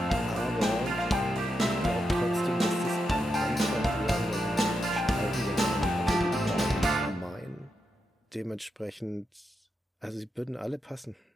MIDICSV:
0, 0, Header, 1, 6, 480
1, 0, Start_track
1, 0, Tempo, 497512
1, 1073, Time_signature, 4, 2, 24, 8
1, 8783, End_track
2, 0, Start_track
2, 0, Title_t, "Upright piano"
2, 0, Program_c, 0, 0
2, 96, Note_on_c, 0, 77, 93
2, 599, Note_off_c, 0, 77, 0
2, 602, Note_on_c, 0, 79, 93
2, 933, Note_off_c, 0, 79, 0
2, 949, Note_on_c, 0, 77, 81
2, 1075, Note_off_c, 0, 77, 0
2, 1082, Note_on_c, 0, 79, 98
2, 1543, Note_on_c, 0, 76, 86
2, 1572, Note_off_c, 0, 79, 0
2, 1778, Note_on_c, 0, 77, 83
2, 1796, Note_off_c, 0, 76, 0
2, 2231, Note_off_c, 0, 77, 0
2, 2997, Note_on_c, 0, 81, 109
2, 3051, Note_off_c, 0, 81, 0
2, 3224, Note_on_c, 0, 79, 101
2, 3709, Note_on_c, 0, 77, 85
2, 3723, Note_off_c, 0, 79, 0
2, 3929, Note_off_c, 0, 77, 0
2, 3944, Note_on_c, 0, 77, 95
2, 4411, Note_on_c, 0, 81, 102
2, 4442, Note_off_c, 0, 77, 0
2, 4756, Note_off_c, 0, 81, 0
2, 4789, Note_on_c, 0, 79, 96
2, 5389, Note_on_c, 0, 81, 93
2, 5408, Note_off_c, 0, 79, 0
2, 5623, Note_on_c, 0, 79, 91
2, 5637, Note_off_c, 0, 81, 0
2, 5855, Note_on_c, 0, 81, 93
2, 5874, Note_off_c, 0, 79, 0
2, 6544, Note_off_c, 0, 81, 0
2, 6590, Note_on_c, 0, 77, 88
2, 6814, Note_off_c, 0, 77, 0
2, 8783, End_track
3, 0, Start_track
3, 0, Title_t, "Clean electric guitar"
3, 0, Program_c, 1, 27
3, 0, Note_on_c, 1, 53, 75
3, 0, Note_on_c, 1, 57, 68
3, 0, Note_on_c, 1, 62, 66
3, 0, Note_on_c, 1, 65, 73
3, 105, Note_off_c, 1, 53, 0
3, 109, Note_on_c, 1, 53, 75
3, 110, Note_off_c, 1, 57, 0
3, 116, Note_off_c, 1, 62, 0
3, 358, Note_on_c, 1, 62, 72
3, 831, Note_off_c, 1, 65, 0
3, 835, Note_on_c, 1, 65, 71
3, 1076, Note_off_c, 1, 62, 0
3, 1079, Note_off_c, 1, 53, 0
3, 1082, Note_on_c, 1, 53, 76
3, 1326, Note_off_c, 1, 65, 0
3, 1330, Note_on_c, 1, 67, 78
3, 1565, Note_on_c, 1, 60, 74
3, 1792, Note_off_c, 1, 53, 0
3, 1796, Note_on_c, 1, 53, 75
3, 1799, Note_off_c, 1, 60, 0
3, 1802, Note_off_c, 1, 67, 0
3, 2041, Note_on_c, 1, 67, 78
3, 2278, Note_on_c, 1, 60, 72
3, 2523, Note_on_c, 1, 57, 73
3, 2754, Note_off_c, 1, 67, 0
3, 2766, Note_on_c, 1, 67, 74
3, 2995, Note_off_c, 1, 60, 0
3, 2996, Note_off_c, 1, 53, 0
3, 2998, Note_off_c, 1, 57, 0
3, 2999, Note_off_c, 1, 67, 0
3, 3000, Note_on_c, 1, 53, 77
3, 3234, Note_on_c, 1, 65, 72
3, 3478, Note_on_c, 1, 62, 68
3, 3718, Note_on_c, 1, 57, 74
3, 3949, Note_off_c, 1, 53, 0
3, 3953, Note_on_c, 1, 53, 76
3, 3955, Note_off_c, 1, 57, 0
3, 3955, Note_off_c, 1, 62, 0
3, 4181, Note_on_c, 1, 62, 72
3, 4663, Note_off_c, 1, 65, 0
3, 4667, Note_on_c, 1, 65, 80
3, 4906, Note_off_c, 1, 62, 0
3, 4912, Note_off_c, 1, 53, 0
3, 4916, Note_on_c, 1, 53, 73
3, 5151, Note_off_c, 1, 65, 0
3, 5155, Note_on_c, 1, 67, 77
3, 5388, Note_on_c, 1, 60, 70
3, 5603, Note_off_c, 1, 53, 0
3, 5614, Note_on_c, 1, 53, 70
3, 5630, Note_off_c, 1, 60, 0
3, 5633, Note_off_c, 1, 67, 0
3, 5858, Note_on_c, 1, 67, 83
3, 6117, Note_on_c, 1, 60, 69
3, 6364, Note_on_c, 1, 57, 76
3, 6577, Note_off_c, 1, 53, 0
3, 6584, Note_off_c, 1, 67, 0
3, 6586, Note_off_c, 1, 57, 0
3, 6589, Note_on_c, 1, 53, 88
3, 6594, Note_off_c, 1, 60, 0
3, 6598, Note_on_c, 1, 57, 98
3, 6606, Note_on_c, 1, 62, 109
3, 6606, Note_on_c, 1, 65, 101
3, 6782, Note_off_c, 1, 53, 0
3, 6786, Note_off_c, 1, 57, 0
3, 6790, Note_off_c, 1, 62, 0
3, 6790, Note_off_c, 1, 65, 0
3, 8783, End_track
4, 0, Start_track
4, 0, Title_t, "Overdriven electric guitar"
4, 0, Program_c, 2, 29
4, 0, Note_on_c, 2, 53, 90
4, 0, Note_on_c, 2, 57, 94
4, 0, Note_on_c, 2, 62, 104
4, 102, Note_on_c, 2, 46, 86
4, 104, Note_off_c, 2, 57, 0
4, 106, Note_off_c, 2, 62, 0
4, 109, Note_on_c, 2, 50, 91
4, 112, Note_off_c, 2, 53, 0
4, 116, Note_on_c, 2, 53, 93
4, 122, Note_on_c, 2, 58, 94
4, 130, Note_on_c, 2, 62, 104
4, 341, Note_off_c, 2, 62, 0
4, 352, Note_on_c, 2, 62, 65
4, 356, Note_off_c, 2, 58, 0
4, 368, Note_on_c, 2, 58, 59
4, 379, Note_off_c, 2, 53, 0
4, 383, Note_on_c, 2, 53, 58
4, 587, Note_off_c, 2, 46, 0
4, 591, Note_off_c, 2, 50, 0
4, 608, Note_on_c, 2, 50, 80
4, 613, Note_off_c, 2, 58, 0
4, 614, Note_off_c, 2, 53, 0
4, 618, Note_off_c, 2, 62, 0
4, 618, Note_on_c, 2, 53, 70
4, 625, Note_on_c, 2, 58, 89
4, 629, Note_on_c, 2, 62, 77
4, 830, Note_off_c, 2, 62, 0
4, 841, Note_on_c, 2, 62, 67
4, 845, Note_off_c, 2, 58, 0
4, 857, Note_on_c, 2, 58, 62
4, 865, Note_off_c, 2, 53, 0
4, 869, Note_on_c, 2, 53, 52
4, 1063, Note_off_c, 2, 62, 0
4, 1066, Note_off_c, 2, 50, 0
4, 1071, Note_off_c, 2, 58, 0
4, 1073, Note_on_c, 2, 48, 85
4, 1077, Note_off_c, 2, 53, 0
4, 1081, Note_on_c, 2, 55, 99
4, 1094, Note_on_c, 2, 58, 96
4, 1099, Note_on_c, 2, 64, 110
4, 1305, Note_off_c, 2, 64, 0
4, 1315, Note_off_c, 2, 58, 0
4, 1316, Note_on_c, 2, 64, 68
4, 1327, Note_on_c, 2, 58, 63
4, 1328, Note_off_c, 2, 55, 0
4, 1340, Note_on_c, 2, 55, 55
4, 1541, Note_off_c, 2, 48, 0
4, 1549, Note_off_c, 2, 55, 0
4, 1553, Note_on_c, 2, 48, 79
4, 1560, Note_on_c, 2, 55, 82
4, 1561, Note_off_c, 2, 58, 0
4, 1570, Note_off_c, 2, 64, 0
4, 1573, Note_on_c, 2, 58, 99
4, 1582, Note_on_c, 2, 64, 88
4, 1778, Note_off_c, 2, 48, 0
4, 1782, Note_off_c, 2, 55, 0
4, 1789, Note_off_c, 2, 58, 0
4, 1793, Note_off_c, 2, 64, 0
4, 1797, Note_on_c, 2, 60, 89
4, 1810, Note_on_c, 2, 57, 91
4, 1815, Note_on_c, 2, 53, 80
4, 1820, Note_on_c, 2, 48, 74
4, 1824, Note_on_c, 2, 41, 70
4, 2260, Note_off_c, 2, 60, 0
4, 2272, Note_on_c, 2, 60, 72
4, 2277, Note_off_c, 2, 57, 0
4, 2288, Note_on_c, 2, 57, 67
4, 2297, Note_off_c, 2, 53, 0
4, 2301, Note_on_c, 2, 53, 60
4, 2494, Note_off_c, 2, 48, 0
4, 2505, Note_on_c, 2, 48, 76
4, 2511, Note_off_c, 2, 57, 0
4, 2513, Note_off_c, 2, 53, 0
4, 2517, Note_on_c, 2, 53, 83
4, 2522, Note_on_c, 2, 57, 82
4, 2524, Note_off_c, 2, 60, 0
4, 2528, Note_off_c, 2, 41, 0
4, 2535, Note_on_c, 2, 60, 86
4, 2737, Note_off_c, 2, 60, 0
4, 2748, Note_on_c, 2, 60, 75
4, 2749, Note_off_c, 2, 57, 0
4, 2761, Note_on_c, 2, 57, 61
4, 2766, Note_off_c, 2, 53, 0
4, 2770, Note_on_c, 2, 53, 58
4, 2970, Note_off_c, 2, 48, 0
4, 2974, Note_on_c, 2, 50, 95
4, 2976, Note_off_c, 2, 60, 0
4, 2982, Note_off_c, 2, 57, 0
4, 2984, Note_off_c, 2, 53, 0
4, 2988, Note_on_c, 2, 53, 92
4, 2993, Note_on_c, 2, 57, 105
4, 3003, Note_on_c, 2, 62, 104
4, 3207, Note_off_c, 2, 62, 0
4, 3217, Note_off_c, 2, 57, 0
4, 3218, Note_on_c, 2, 62, 74
4, 3229, Note_on_c, 2, 57, 72
4, 3239, Note_off_c, 2, 53, 0
4, 3243, Note_on_c, 2, 53, 56
4, 3449, Note_off_c, 2, 50, 0
4, 3461, Note_off_c, 2, 53, 0
4, 3461, Note_on_c, 2, 50, 91
4, 3465, Note_off_c, 2, 57, 0
4, 3465, Note_on_c, 2, 53, 90
4, 3474, Note_off_c, 2, 62, 0
4, 3476, Note_on_c, 2, 57, 93
4, 3486, Note_on_c, 2, 62, 99
4, 3932, Note_off_c, 2, 50, 0
4, 3938, Note_on_c, 2, 46, 86
4, 3940, Note_off_c, 2, 57, 0
4, 3945, Note_off_c, 2, 62, 0
4, 3949, Note_on_c, 2, 50, 94
4, 3953, Note_off_c, 2, 53, 0
4, 3957, Note_on_c, 2, 53, 98
4, 3964, Note_on_c, 2, 58, 104
4, 3972, Note_on_c, 2, 62, 107
4, 4162, Note_off_c, 2, 62, 0
4, 4174, Note_on_c, 2, 62, 79
4, 4176, Note_off_c, 2, 58, 0
4, 4187, Note_on_c, 2, 58, 68
4, 4200, Note_off_c, 2, 53, 0
4, 4203, Note_on_c, 2, 53, 56
4, 4400, Note_off_c, 2, 50, 0
4, 4412, Note_on_c, 2, 50, 72
4, 4419, Note_off_c, 2, 53, 0
4, 4423, Note_off_c, 2, 58, 0
4, 4423, Note_on_c, 2, 53, 81
4, 4425, Note_off_c, 2, 46, 0
4, 4428, Note_off_c, 2, 62, 0
4, 4435, Note_on_c, 2, 58, 78
4, 4439, Note_on_c, 2, 62, 87
4, 4642, Note_off_c, 2, 62, 0
4, 4654, Note_on_c, 2, 62, 71
4, 4663, Note_off_c, 2, 58, 0
4, 4675, Note_on_c, 2, 58, 70
4, 4681, Note_off_c, 2, 53, 0
4, 4684, Note_on_c, 2, 53, 60
4, 4887, Note_off_c, 2, 50, 0
4, 4888, Note_off_c, 2, 62, 0
4, 4894, Note_on_c, 2, 48, 91
4, 4899, Note_off_c, 2, 58, 0
4, 4901, Note_off_c, 2, 53, 0
4, 4905, Note_on_c, 2, 55, 96
4, 4915, Note_on_c, 2, 58, 107
4, 4923, Note_on_c, 2, 64, 100
4, 5112, Note_off_c, 2, 64, 0
4, 5124, Note_on_c, 2, 64, 68
4, 5129, Note_off_c, 2, 58, 0
4, 5140, Note_off_c, 2, 55, 0
4, 5141, Note_on_c, 2, 58, 66
4, 5152, Note_on_c, 2, 55, 60
4, 5353, Note_off_c, 2, 48, 0
4, 5365, Note_on_c, 2, 48, 92
4, 5371, Note_off_c, 2, 55, 0
4, 5381, Note_off_c, 2, 58, 0
4, 5382, Note_on_c, 2, 55, 92
4, 5388, Note_off_c, 2, 64, 0
4, 5393, Note_on_c, 2, 58, 97
4, 5399, Note_on_c, 2, 64, 97
4, 5594, Note_off_c, 2, 64, 0
4, 5598, Note_on_c, 2, 60, 102
4, 5604, Note_off_c, 2, 48, 0
4, 5604, Note_off_c, 2, 58, 0
4, 5608, Note_on_c, 2, 57, 95
4, 5610, Note_off_c, 2, 55, 0
4, 5614, Note_on_c, 2, 53, 80
4, 5620, Note_on_c, 2, 48, 81
4, 5626, Note_on_c, 2, 41, 76
4, 6084, Note_off_c, 2, 60, 0
4, 6095, Note_off_c, 2, 57, 0
4, 6095, Note_on_c, 2, 60, 77
4, 6107, Note_on_c, 2, 57, 70
4, 6108, Note_off_c, 2, 53, 0
4, 6119, Note_on_c, 2, 53, 60
4, 6332, Note_off_c, 2, 48, 0
4, 6337, Note_off_c, 2, 53, 0
4, 6344, Note_on_c, 2, 48, 70
4, 6346, Note_off_c, 2, 57, 0
4, 6348, Note_off_c, 2, 41, 0
4, 6348, Note_on_c, 2, 53, 75
4, 6357, Note_off_c, 2, 60, 0
4, 6357, Note_on_c, 2, 57, 82
4, 6368, Note_on_c, 2, 60, 89
4, 6572, Note_off_c, 2, 57, 0
4, 6576, Note_off_c, 2, 48, 0
4, 6580, Note_off_c, 2, 53, 0
4, 6580, Note_on_c, 2, 50, 89
4, 6584, Note_on_c, 2, 57, 96
4, 6591, Note_off_c, 2, 60, 0
4, 6592, Note_on_c, 2, 62, 101
4, 6595, Note_on_c, 2, 65, 107
4, 6777, Note_off_c, 2, 50, 0
4, 6779, Note_off_c, 2, 57, 0
4, 6783, Note_off_c, 2, 62, 0
4, 6785, Note_off_c, 2, 65, 0
4, 8783, End_track
5, 0, Start_track
5, 0, Title_t, "Picked electric bass"
5, 0, Program_c, 3, 34
5, 107, Note_on_c, 3, 34, 101
5, 1032, Note_off_c, 3, 34, 0
5, 1069, Note_on_c, 3, 36, 94
5, 1786, Note_off_c, 3, 36, 0
5, 1786, Note_on_c, 3, 41, 92
5, 2011, Note_off_c, 3, 41, 0
5, 2026, Note_on_c, 3, 53, 91
5, 2950, Note_off_c, 3, 53, 0
5, 2990, Note_on_c, 3, 38, 90
5, 3672, Note_off_c, 3, 38, 0
5, 3709, Note_on_c, 3, 36, 89
5, 3932, Note_off_c, 3, 36, 0
5, 3951, Note_on_c, 3, 34, 105
5, 4873, Note_off_c, 3, 34, 0
5, 4907, Note_on_c, 3, 36, 100
5, 5627, Note_off_c, 3, 36, 0
5, 5627, Note_on_c, 3, 41, 97
5, 5850, Note_off_c, 3, 41, 0
5, 5872, Note_on_c, 3, 53, 93
5, 6093, Note_off_c, 3, 53, 0
5, 6107, Note_on_c, 3, 33, 88
5, 6325, Note_off_c, 3, 33, 0
5, 6349, Note_on_c, 3, 36, 84
5, 6566, Note_off_c, 3, 36, 0
5, 6592, Note_on_c, 3, 38, 101
5, 6814, Note_off_c, 3, 38, 0
5, 8783, End_track
6, 0, Start_track
6, 0, Title_t, "Drums"
6, 108, Note_on_c, 9, 46, 77
6, 111, Note_on_c, 9, 36, 105
6, 204, Note_off_c, 9, 46, 0
6, 207, Note_off_c, 9, 36, 0
6, 346, Note_on_c, 9, 46, 59
6, 443, Note_off_c, 9, 46, 0
6, 589, Note_on_c, 9, 46, 76
6, 593, Note_on_c, 9, 38, 105
6, 685, Note_off_c, 9, 46, 0
6, 689, Note_off_c, 9, 38, 0
6, 827, Note_on_c, 9, 46, 61
6, 924, Note_off_c, 9, 46, 0
6, 955, Note_on_c, 9, 38, 30
6, 1051, Note_off_c, 9, 38, 0
6, 1068, Note_on_c, 9, 46, 68
6, 1070, Note_on_c, 9, 36, 114
6, 1164, Note_off_c, 9, 46, 0
6, 1166, Note_off_c, 9, 36, 0
6, 1306, Note_on_c, 9, 46, 54
6, 1403, Note_off_c, 9, 46, 0
6, 1538, Note_on_c, 9, 46, 71
6, 1542, Note_on_c, 9, 38, 110
6, 1635, Note_off_c, 9, 46, 0
6, 1639, Note_off_c, 9, 38, 0
6, 1771, Note_on_c, 9, 46, 54
6, 1784, Note_on_c, 9, 36, 82
6, 1868, Note_off_c, 9, 46, 0
6, 1881, Note_off_c, 9, 36, 0
6, 2020, Note_on_c, 9, 46, 70
6, 2025, Note_on_c, 9, 36, 108
6, 2116, Note_off_c, 9, 46, 0
6, 2122, Note_off_c, 9, 36, 0
6, 2266, Note_on_c, 9, 46, 53
6, 2362, Note_off_c, 9, 46, 0
6, 2508, Note_on_c, 9, 46, 77
6, 2512, Note_on_c, 9, 38, 114
6, 2604, Note_off_c, 9, 46, 0
6, 2608, Note_off_c, 9, 38, 0
6, 2746, Note_on_c, 9, 46, 58
6, 2842, Note_off_c, 9, 46, 0
6, 2986, Note_on_c, 9, 46, 74
6, 2987, Note_on_c, 9, 36, 106
6, 2995, Note_on_c, 9, 54, 29
6, 3082, Note_off_c, 9, 46, 0
6, 3083, Note_off_c, 9, 36, 0
6, 3092, Note_off_c, 9, 54, 0
6, 3222, Note_on_c, 9, 54, 69
6, 3233, Note_on_c, 9, 46, 59
6, 3318, Note_off_c, 9, 54, 0
6, 3329, Note_off_c, 9, 46, 0
6, 3442, Note_on_c, 9, 54, 97
6, 3466, Note_on_c, 9, 46, 79
6, 3470, Note_on_c, 9, 38, 110
6, 3538, Note_off_c, 9, 54, 0
6, 3563, Note_off_c, 9, 46, 0
6, 3567, Note_off_c, 9, 38, 0
6, 3709, Note_on_c, 9, 36, 85
6, 3717, Note_on_c, 9, 46, 57
6, 3805, Note_off_c, 9, 36, 0
6, 3813, Note_off_c, 9, 46, 0
6, 3937, Note_on_c, 9, 54, 76
6, 3949, Note_on_c, 9, 36, 106
6, 3949, Note_on_c, 9, 46, 77
6, 4034, Note_off_c, 9, 54, 0
6, 4045, Note_off_c, 9, 46, 0
6, 4046, Note_off_c, 9, 36, 0
6, 4173, Note_on_c, 9, 54, 69
6, 4189, Note_on_c, 9, 46, 64
6, 4270, Note_off_c, 9, 54, 0
6, 4286, Note_off_c, 9, 46, 0
6, 4412, Note_on_c, 9, 54, 96
6, 4421, Note_on_c, 9, 46, 82
6, 4425, Note_on_c, 9, 38, 111
6, 4508, Note_off_c, 9, 54, 0
6, 4518, Note_off_c, 9, 46, 0
6, 4522, Note_off_c, 9, 38, 0
6, 4654, Note_on_c, 9, 54, 81
6, 4672, Note_on_c, 9, 46, 63
6, 4750, Note_off_c, 9, 54, 0
6, 4768, Note_off_c, 9, 46, 0
6, 4904, Note_on_c, 9, 54, 31
6, 4906, Note_on_c, 9, 46, 75
6, 4908, Note_on_c, 9, 36, 109
6, 5001, Note_off_c, 9, 54, 0
6, 5003, Note_off_c, 9, 46, 0
6, 5004, Note_off_c, 9, 36, 0
6, 5145, Note_on_c, 9, 54, 76
6, 5149, Note_on_c, 9, 46, 53
6, 5241, Note_off_c, 9, 54, 0
6, 5246, Note_off_c, 9, 46, 0
6, 5377, Note_on_c, 9, 54, 104
6, 5380, Note_on_c, 9, 46, 79
6, 5384, Note_on_c, 9, 38, 116
6, 5473, Note_off_c, 9, 54, 0
6, 5477, Note_off_c, 9, 46, 0
6, 5481, Note_off_c, 9, 38, 0
6, 5626, Note_on_c, 9, 36, 80
6, 5629, Note_on_c, 9, 46, 57
6, 5723, Note_off_c, 9, 36, 0
6, 5725, Note_off_c, 9, 46, 0
6, 5870, Note_on_c, 9, 36, 112
6, 5873, Note_on_c, 9, 54, 71
6, 5877, Note_on_c, 9, 38, 64
6, 5966, Note_off_c, 9, 36, 0
6, 5970, Note_off_c, 9, 54, 0
6, 5973, Note_off_c, 9, 38, 0
6, 5988, Note_on_c, 9, 36, 57
6, 6085, Note_off_c, 9, 36, 0
6, 6100, Note_on_c, 9, 54, 70
6, 6106, Note_on_c, 9, 47, 76
6, 6197, Note_off_c, 9, 54, 0
6, 6202, Note_off_c, 9, 47, 0
6, 6232, Note_on_c, 9, 38, 66
6, 6328, Note_off_c, 9, 38, 0
6, 6348, Note_on_c, 9, 38, 91
6, 6351, Note_on_c, 9, 54, 90
6, 6445, Note_off_c, 9, 38, 0
6, 6448, Note_off_c, 9, 54, 0
6, 6469, Note_on_c, 9, 36, 82
6, 6565, Note_off_c, 9, 36, 0
6, 6589, Note_on_c, 9, 36, 107
6, 6589, Note_on_c, 9, 49, 91
6, 6596, Note_on_c, 9, 54, 88
6, 6685, Note_off_c, 9, 36, 0
6, 6685, Note_off_c, 9, 49, 0
6, 6692, Note_off_c, 9, 54, 0
6, 8783, End_track
0, 0, End_of_file